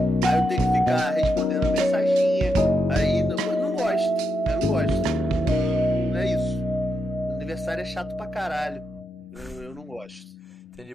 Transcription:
0.00 0.42 B1 medium
0.00 0.84 F#3 medium
0.00 0.84 B3 medium
0.00 0.84 C#4 medium
0.00 0.85 D#4 medium
0.00 0.85 A#4 medium
0.22 0.87 F#5 loud
0.22 cross-stick medium
0.22 closed hi-hat medium
0.58 0.81 B1 medium
0.58 kick medium
0.58 closed hi-hat medium
0.86 0.98 B2 medium
0.86 1.80 D#5 medium
0.86 cross-stick soft
0.98 closed hi-hat medium
1.23 kick medium
1.23 cross-stick soft
1.36 2.44 F#3 medium
1.36 2.44 B3 medium
1.36 2.44 C#4 medium
1.36 2.44 D#4 medium
1.36 2.45 A#4 medium
1.36 closed hi-hat medium
1.62 kick medium
1.62 cross-stick soft
1.76 2.59 C#5 medium
1.76 cross-stick medium
1.76 closed hi-hat medium
2.16 closed hi-hat medium
2.41 kick medium
2.55 3.27 F#1 medium
2.55 4.04 F#3 medium
2.55 4.04 A#3 medium
2.55 4.04 D#4 medium
2.55 4.04 E4 medium
2.55 4.05 G#4 loud
2.55 3.76 D#5 medium
2.55 kick loud
2.55 closed hi-hat medium
2.96 kick medium
2.96 closed hi-hat medium
3.37 cross-stick medium
3.37 closed hi-hat medium
3.74 3.78 F#5 medium
3.78 5.44 E5 medium
3.78 closed hi-hat soft
4.19 closed hi-hat medium
4.46 kick medium
4.46 cross-stick soft
4.61 4.86 G#1 medium
4.61 5.39 F#3 medium
4.61 5.40 A#3 medium
4.61 5.40 C#4 medium
4.61 5.40 E4 medium
4.61 5.40 G#4 medium
4.61 closed hi-hat medium
4.89 5.03 F#2 medium
4.89 kick medium
4.89 cross-stick soft
5.04 5.43 D#2 medium
5.04 cross-stick medium
5.04 closed hi-hat medium
5.31 kick medium
5.45 8.97 B1 medium
5.45 8.94 F#3 medium
5.45 8.95 B3 medium
5.45 8.97 C#4 medium
5.45 8.97 D#5 medium
5.45 kick medium
5.45 crash medium
5.50 8.99 D#4 medium
5.50 9.01 A#4 medium

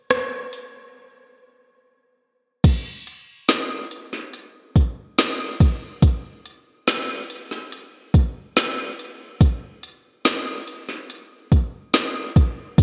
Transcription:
0.10 cross-stick medium
0.10 closed hi-hat medium
0.53 closed hi-hat medium
2.64 kick loud
2.64 closed hi-hat loud
2.64 crash medium
3.07 closed hi-hat medium
3.48 snare loud
3.48 closed hi-hat medium
3.91 closed hi-hat medium
4.13 snare soft
4.34 closed hi-hat medium
4.76 kick medium
4.76 closed hi-hat medium
5.18 snare loud
5.18 closed hi-hat medium
5.60 kick loud
5.60 closed hi-hat medium
6.02 kick loud
6.02 closed hi-hat medium
6.46 closed hi-hat medium
6.87 snare loud
6.87 closed hi-hat loud
7.30 closed hi-hat medium
7.51 snare soft
7.72 closed hi-hat loud
8.14 kick medium
8.14 closed hi-hat medium
8.56 snare loud
8.56 closed hi-hat medium
8.99 closed hi-hat medium
9.41 kick loud
9.41 closed hi-hat medium
9.83 closed hi-hat medium
10.25 snare loud
10.25 closed hi-hat medium
10.68 closed hi-hat medium
10.89 snare soft
11.10 closed hi-hat loud
11.52 kick medium
11.52 closed hi-hat medium
11.94 snare loud
11.94 closed hi-hat medium
12.36 kick loud
12.36 closed hi-hat medium
12.78 kick loud
12.78 closed hi-hat loud

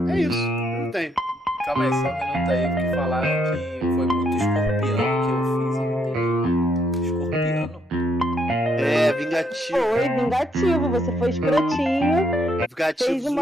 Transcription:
0.00 0.29 F2 medium
0.30 0.87 A#2 loud
1.18 1.32 C6 loud
1.47 1.60 C6 medium
1.60 1.75 G#5 medium
1.75 2.04 C3 medium
1.75 1.90 C6 medium
1.92 2.05 G#5 medium
2.06 2.29 F2 medium
2.06 2.20 F5 medium
2.21 2.35 G#5 medium
2.34 3.21 F2 medium
2.34 2.49 F5 medium
2.51 2.64 D#5 medium
2.65 2.79 F5 medium
2.77 2.92 D#5 loud
2.93 3.22 C5 loud
3.23 3.51 D#3 loud
3.23 3.80 C5 loud
3.53 3.76 F2 medium
3.81 4.39 F2 loud
4.10 4.25 C6 medium
4.26 4.40 G#5 medium
4.40 4.98 G#2 loud
4.40 4.55 F5 medium
4.56 4.69 D#5 medium
4.69 4.82 C5 medium
4.83 4.98 G#4 medium
4.98 6.14 C3 loud
4.98 6.12 A4 loud
6.15 6.44 A#2 loud
6.44 7.32 F2 loud
7.33 7.61 D#3 loud
7.62 7.86 F2 medium
7.91 8.49 F2 loud
8.21 8.35 C6 medium
8.37 8.51 G#5 medium
8.49 9.07 A#2 medium
8.49 8.64 F5 loud
8.66 8.80 D#5 medium
8.82 8.95 C5 medium
8.96 9.09 G#4 medium
9.10 10.23 C5 loud
9.95 10.25 C3 medium
10.26 10.50 F2 medium
10.55 11.42 F2 loud
11.43 11.71 D#3 loud
11.57 11.71 C6 loud
11.71 11.96 F2 medium
11.71 11.86 A5 medium
11.86 12.01 F5 medium
12.01 12.59 F2 medium
12.01 12.16 G5 medium
12.17 12.31 F5 medium
12.33 12.46 D5 medium
12.48 12.61 A4 medium
12.60 12.67 A#2 medium
12.60 12.67 C5 loud

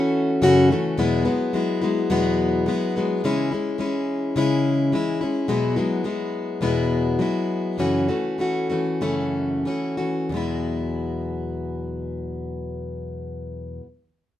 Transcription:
0.00 0.42 E3 medium
0.00 0.42 A3 medium
0.00 0.42 C#4 medium
0.00 0.42 F#4 medium
0.00 0.39 E5 medium
0.42 0.70 F#2 medium
0.42 0.70 C#3 medium
0.42 0.71 E3 medium
0.42 0.71 A3 medium
0.42 0.71 C#4 medium
0.42 0.69 F#4 medium
0.71 0.98 E3 soft
0.71 0.98 A3 medium
0.71 0.99 C#4 medium
0.71 0.99 F#4 medium
0.97 1.26 E2 medium
0.97 1.27 B2 medium
0.97 1.26 F#3 medium
0.97 1.25 G#3 medium
0.97 1.24 B3 medium
0.97 1.23 E4 medium
1.25 1.52 F#3 soft
1.25 1.53 G#3 soft
1.25 1.54 B3 medium
1.25 1.54 E4 soft
1.53 1.82 F#3 soft
1.53 1.82 G#3 medium
1.53 1.81 B3 medium
1.53 1.80 E4 medium
1.81 2.09 F#3 soft
1.81 2.10 G#3 soft
1.81 2.10 B3 soft
1.81 2.10 E4 soft
2.10 2.67 E2 medium
2.10 2.67 B2 medium
2.10 2.65 F#3 medium
2.10 2.67 G#3 medium
2.10 2.67 B3 medium
2.10 2.69 E4 medium
2.66 2.95 F#3 medium
2.66 2.96 G#3 medium
2.66 2.96 B3 medium
2.66 2.95 E4 medium
2.96 3.23 F#3 soft
2.96 3.24 G#3 soft
2.96 3.24 B3 soft
2.96 3.24 E4 soft
3.24 3.52 C#3 medium
3.24 3.52 E3 medium
3.24 3.52 G#3 medium
3.24 3.52 C#4 medium
3.24 3.50 E4 medium
3.51 3.78 G#3 soft
3.51 3.79 C#4 soft
3.51 3.80 E4 soft
3.78 4.36 E3 medium
3.78 4.36 G#3 medium
3.78 4.36 C#4 medium
3.78 4.37 E4 medium
4.36 4.92 C#3 medium
4.36 4.92 E3 medium
4.36 4.92 G#3 medium
4.36 4.93 C#4 medium
4.36 4.95 E4 medium
4.92 5.20 E3 soft
4.92 5.21 G#3 medium
4.92 5.22 C#4 medium
4.92 5.20 E4 medium
5.21 5.48 G#3 soft
5.21 5.49 C#4 soft
5.21 5.49 E4 soft
5.48 5.76 E2 medium
5.48 5.77 B2 medium
5.48 5.77 F#3 medium
5.48 5.77 G#3 medium
5.48 5.76 B3 medium
5.48 5.75 E4 medium
5.76 6.03 F#3 soft
5.76 6.04 G#3 soft
5.76 6.04 B3 soft
5.76 6.05 E4 soft
6.04 6.62 F#3 medium
6.04 6.61 G#3 medium
6.04 6.62 B3 medium
6.04 6.63 E4 soft
6.61 7.19 E2 medium
6.61 7.20 B2 medium
6.61 7.18 F#3 medium
6.61 7.19 G#3 medium
6.61 7.20 B3 medium
6.61 7.21 E4 medium
7.19 7.79 F#3 medium
7.19 7.79 G#3 medium
7.19 7.79 B3 medium
7.19 7.79 E4 medium
7.78 8.08 F#2 medium
7.78 8.09 C#3 medium
7.78 8.09 E3 medium
7.78 8.09 A3 medium
7.78 8.08 C#4 medium
7.78 8.07 F#4 medium
8.08 8.37 E3 soft
8.08 8.38 A3 soft
8.08 8.39 C#4 soft
8.08 8.39 F#4 soft
8.38 8.69 E3 soft
8.38 8.70 A3 soft
8.38 8.69 C#4 soft
8.38 8.68 F#4 medium
8.70 9.01 E3 soft
8.70 9.01 A3 soft
8.70 9.01 C#4 soft
8.70 9.01 F#4 soft
9.01 9.65 F#2 medium
9.01 9.65 C#3 medium
9.01 9.64 E3 medium
9.01 9.65 A3 medium
9.01 9.66 C#4 medium
9.01 9.66 F#4 medium
9.65 9.98 E3 soft
9.65 9.98 A3 soft
9.65 9.97 C#4 medium
9.65 9.96 F#4 medium
9.97 10.32 E3 soft
9.97 10.32 A3 soft
9.97 10.31 C#4 soft
9.97 10.31 F#4 soft
10.29 13.79 E2 medium
10.29 13.80 B2 soft
10.29 13.82 F#3 medium
10.34 13.84 G#3 medium
10.34 13.85 B3 medium
10.34 13.87 E4 medium

